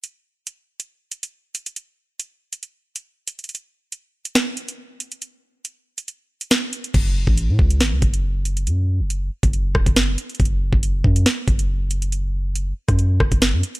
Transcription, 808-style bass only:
\new Staff \with { instrumentName = "808-style bass" } { \clef bass \time 4/4 \key fis \minor \tempo 4 = 139 r1 | r1 | r1 | r1 |
fis,,8. a,,8 a,16 cis,8 gis,,16 cis,16 fis,,4. | fis,8. fis,,8. r16 fis,,8. e,,16 fis,,8. r8 | fis,,8. fis,,8. fis,8 r8 fis,,4.~ | fis,,4. r16 fis,8. fis,,16 fis,,8 fis,16 r8 | }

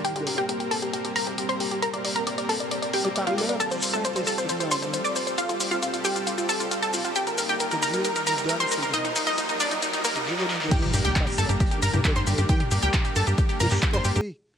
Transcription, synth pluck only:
\new Staff \with { instrumentName = "Synth pluck" } { \time 4/4 \key g \minor \tempo 4 = 135 <g' g''>16 g'16 g'16 <g' g''>16 g'16 g'16 <a' a''>16 g'16 g'16 g'16 <bes' bes''>16 g'16 g'16 <c'' c'''>16 g'16 g'16 | <bes' bes''>16 d''16 d''16 <bes' bes''>16 d''16 d''16 <a' a''>16 d''16 d''16 d''16 <g' g''>16 d''16 d''16 <f' f''>16 d''16 d''16 | <a' a''>16 c''16 c''16 <a' a''>16 c''16 c''16 <a' a''>16 c''16 c''16 c''16 <c'' c'''>16 c''16 c''16 <d'' d'''>16 c''16 c''16 | <f' f''>16 f'16 f'16 <f' f''>16 f'16 f'16 <g' g''>16 f'16 f'16 f'16 <a' a''>16 f'16 f'16 <a' a''>16 f'16 f'16 |
<g' g''>16 bes'16 bes'16 <g' g''>16 bes'16 bes'16 <bes' bes''>16 bes'16 bes'16 bes'16 <bes' bes''>16 bes'16 bes'16 <c'' c'''>16 bes'16 bes'16 | <ees' ees''>16 ees'16 ees'16 <ees' ees''>16 ees'16 ees'16 <d' d''>16 ees'16 ees'16 ees'16 <bes bes'>16 ees'16 r4 | <g' g''>16 g'16 g'16 <g' g''>16 g'16 g'16 <a' a''>16 g'16 g'16 g'16 <bes' bes''>16 g'16 g'16 <c'' c'''>16 g'16 g'16 | <g' g''>16 g'16 g'16 <g' g''>16 r16 g'16 <a' a''>16 g'16 g'16 g'16 <bes' bes''>16 g'16 g'16 <c'' c'''>16 g'16 g'16 | }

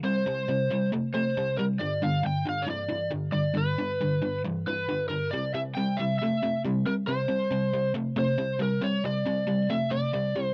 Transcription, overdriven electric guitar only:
\new Staff \with { instrumentName = "Overdriven electric guitar" } { \clef bass \time 4/4 \key c \lydian \tempo 4 = 136 <c g>8 <c g>8 <c g>8 <c g>8 <c a>8 <c a>8 <c g>8 <c g>8 | <g, d>8 <g, d>8 <g, d>8 <g, d>8 <g, e>8 <g, e>8 <g, d>8 <g, d>8 | <g, d>8 <g, d>8 <g, d>8 <g, d>8 <g, e>8 <g, e>8 <g, d>8 <g, d>8 | <c g>8 <c g>8 <c g>8 <c g>8 <c a>8 <c a>8 <c g>8 <c g>8 |
<c g>8 <c g>8 <c g>8 <c g>8 <c a>8 <c a>8 <c g>8 <c g>8 | <c g>8 <c g>8 <c g>8 <c g>8 <c a>8 <c a>8 <c g>8 <c g>8 | }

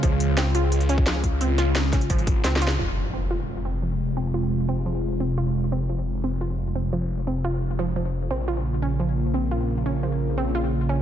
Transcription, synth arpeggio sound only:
\new Staff \with { instrumentName = "Synth arpeggio sound" } { \time 4/4 \key f \minor \tempo 4 = 174 f8 r8 c'8 f'8 r8 des'8 f8 r8 | c'8 f'8 r8 des'8 f8 r8 c'8 f'8 | f8 r8 c'8 f'8 r8 c'8 f8 r8 | c'8 f'8 r8 c'8 f8 r8 c'8 f'8 |
r8 c'8 f8 r8 c'8 f'8 r8 c'8 | f8 r8 c'8 f'8 r8 f8 f8 r8 | c'8 f'8 r8 des'8 f8 r8 c'8 f'8 | r8 des'8 f8 r8 c'8 f'8 r8 des'8 | }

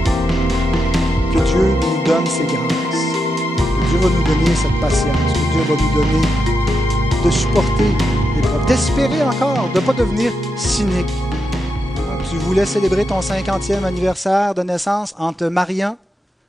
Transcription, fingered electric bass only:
\new Staff \with { instrumentName = "Fingered electric bass" } { \clef bass \time 4/4 \key aes \major \tempo 4 = 68 e,,4.~ e,,16 c,16 r2 | aes,,4.~ aes,,16 ees,16 ees,16 r16 aes,,4. | aes,,4.~ aes,,16 ees,16 r2 | bes,,4.~ bes,,16 f,,16 aes,,16 r16 bes,,4. | }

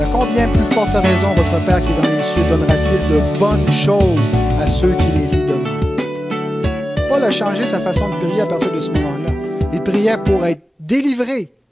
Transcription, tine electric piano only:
<<
  \new Staff \with { instrumentName = "Tine electric piano" } { \time 4/4 \key d \major \tempo 4 = 91 <d' fis' a' cis'' fis''>8 r16 <d' fis' a' cis'' e''>4 r8. <d' fis' a' cis'' fis''>8 r16 <d' fis' a' d'' fis''>8 r16 | <d' fis' a' d'' fis''>8 r16 <d' fis' a' d'' e''>4 r8. <d' fis' a' d'' fis''>8 r16 <d' fis' a' cis'' fis''>8 r16 | <d' fis' a' e''>8 r16 <d' fis' a' cis''>4 r8. <d' fis' a' b'>8 r16 <d' fis' a' e''>8 r16 | <d' g' b' e''>8 r16 <d' fis' g' b' e''>4 r8. <d' g' b' e''>8 r16 <d' g' b' e''>8 r16 | }
  \new Staff \with { instrumentName = "Tine electric piano" } { \clef bass \time 4/4 \key d \major r1 | d4. r2 r8 | d4. r2 r8 | e4. r2 r8 | }
>>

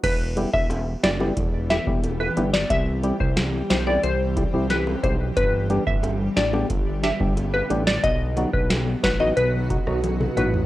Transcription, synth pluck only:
\new Staff \with { instrumentName = "Synth pluck" } { \time 4/4 \key e \minor \tempo 4 = 90 b'8 r16 e''8 r16 d''8 r8 e''16 r8 b'16 r16 d''16 | e''16 r8 c''16 r8 c''16 d''16 c''8. r16 b'16 r16 c''16 r16 | b'8 r16 e''8 r16 d''8 r8 e''16 r8 b'16 r16 d''16 | dis''16 r8 b'16 r8 b'16 dis''16 b'8. r8. b'16 r16 | }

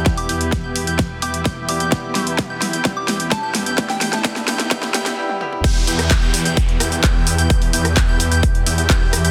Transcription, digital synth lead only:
\new Staff \with { instrumentName = "Digital synth lead" } { \time 4/4 \key e \minor \tempo 4 = 129 r8 g'''8. g'''8 g'''16 r8 g'''8 g'''8. g'''16 | r8 g'''8. g'''8 g'''16 g'''16 r16 g'''8. g'''8 g'''16 | r8 g'''8 g'''16 r16 g'''8 g'''16 r16 g'''16 r4 r16 | g'''16 r16 g'''8. g'''8 g'''16 r8 g'''8 g'''8. g'''16 |
g'''16 r16 g'''8. g'''8 g'''16 r8 g'''8 g'''8. g'''16 | }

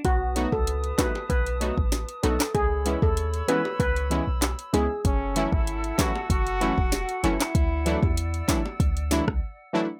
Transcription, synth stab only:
\new Staff \with { instrumentName = "Synth stab" } { \time 4/4 \key cis \minor \tempo 4 = 96 r8 <fis a b dis' fis'>8 r8 <fis a b dis' fis'>8 r8 <fis a b dis' fis'>8 r8 <fis a b dis' fis'>8 | r8 <e gis b cis' e'>8 r8 <e gis b cis' e'>8 r8 <e gis b cis' e'>8 r8 <e gis b cis' e'>8 | r8 <e fis a cis' e'>8 r8 <e fis a cis' e'>8 r8 <e fis a cis' e'>8 r8 <e fis a cis' e'>8 | r8 <e fis a d' e'>8 r8 <e fis a d' e'>8 r8 <e fis a d' e'>8 r8 <e fis a d' e'>8 | }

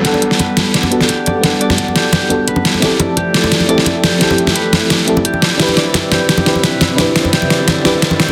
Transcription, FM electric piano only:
\new Staff \with { instrumentName = "FM electric piano" } { \time 4/4 \key g \major \tempo 4 = 173 <b d' a' fis''>2~ <b d' a' fis''>8 <b d' fis' a'>8 r4 | <b d' a' fis''>2~ <b d' a' fis''>8 <b d' fis' a'>8 r4 | <c' e' g' a'>2~ <c' e' g' a'>8 <c' e' g' a'>8 r4 | <c' e' g' a'>2~ <c' e' g' a'>8 <c' e' g' a'>8 r4 |
<d' e' g' b'>2~ <d' e' g' b'>8 <d' e' g' b'>8 r4 | <d' e' g' b'>2~ <d' e' g' b'>8 <d' e' g' b'>8 r4 | }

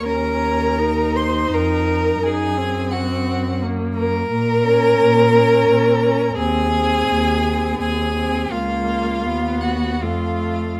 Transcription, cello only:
\new Staff \with { instrumentName = "Cello" } { \clef bass \time 3/4 \key ees \dorian \tempo 4 = 84 ees,2 f,4 | ges,2. | bes,4 bes,4 bes,4 | ees,4 ees,4 ees,4 |
des,4 dis,4 f,4 | }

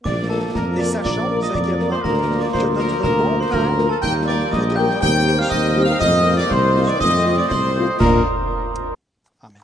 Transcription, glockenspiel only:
\new Staff \with { instrumentName = "Glockenspiel" } { \time 2/4 \key bes \major \tempo 4 = 121 d'''8 a''8 bes''8 d'''8 | d'''8. ees'''16 d'''8. c'''16 | bes''8. d'''16 c'''8 bes''8 | bes''8. c'''16 bes''8. a''16 |
g'''8 d'''8 ees'''8 g'''8 | g'''8. f'''16 \tuplet 3/2 { ees'''4 f'''8 } | ees'''8. d'''16 c'''8. d'''16 | ees'''8. d'''16 c'''4 |
bes''8 r4. | }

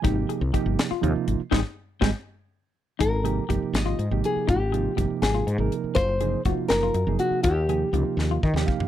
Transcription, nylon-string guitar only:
\new Staff \with { instrumentName = "Nylon-string guitar" } { \time 6/8 \key aes \major \tempo 4. = 81 r2. | r2. | bes'4. ees''4 aes'8 | g'4 r8 aes'4 r8 |
c''4 r8 bes'4 ges'8 | g'2 r4 | }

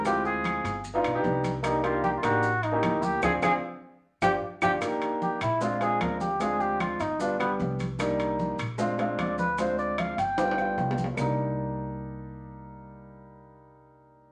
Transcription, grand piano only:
\new Staff \with { instrumentName = "Grand piano" } { \time 4/4 \key c \minor \tempo 4 = 151 <aes c' e' f'>4. r8. <b d' ees' f'>16 r16 <b d' ees' g'>8. r8 | <bes d' ees' g'>16 r16 <bes d' ees' g'>8. r16 <bes d' ees' g'>8 r8. <bes cis' e' g'>4~ <bes cis' e' g'>16 | <c' d' f'>8 <c' d' f'>8 r4. <d' f' g'>8 r8 <d' f' g'>8 | <bes d' ees' g'>4. r8 <aes c' d' f'>16 r16 <aes c' d' f'>4 r8 |
<aes c' d' f'>4. r8 <g b d' f'>16 r16 <g b d' g'>4 r8 | <g bes d' ees'>4. r8 <aes c' d' f'>16 r16 <aes c' d' f'>4 r8 | <aes c' d' f'>4. r8 <g b d' f'>16 r16 <g b d' f'>4 r8 | <g bes d' ees'>1~ |
<g bes d' ees'>1 | }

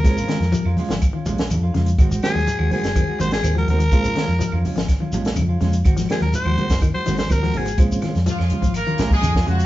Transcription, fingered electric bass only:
\new Staff \with { instrumentName = "Fingered electric bass" } { \clef bass \time 4/4 \key bes \minor \tempo 4 = 124 bes,,8 r16 f,16 r16 f,16 r16 aes,,8 r16 bes,,8 f,8 f,8 | aes,,8 r16 ees,16 r16 ees,16 r16 ges,,8 r16 aes,,8 ees,8 ees,8 | bes,,8 r16 f,16 r16 f,16 r16 aes,,8 r16 bes,,8 f,8 f,8 | aes,,8 r16 ees,16 r16 ees,16 r16 ges,,8 r16 aes,,8 ees,8 aes,,8 |
bes,,8 r16 f,16 r16 f,16 r16 aes,,8 r16 bes,,8 f,8 f,8 | }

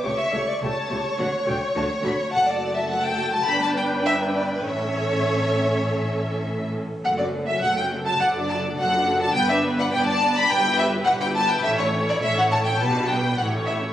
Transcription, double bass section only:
\new Staff \with { instrumentName = "Double bass section" } { \clef bass \time 4/4 \key a \mixolydian \tempo 4 = 104 cis,8 cis,8 cis,8 cis,8 d,8 d,8 d,8 d,8 | fis,,2 g,,2 | a,,2.~ a,,8 r8 | fis,,4 fis,,4 fis,,4 fis,,4 |
g,,4 g,,4 g,,4 g,,4 | a,,4 a,,4 b,,4 a,,4 | }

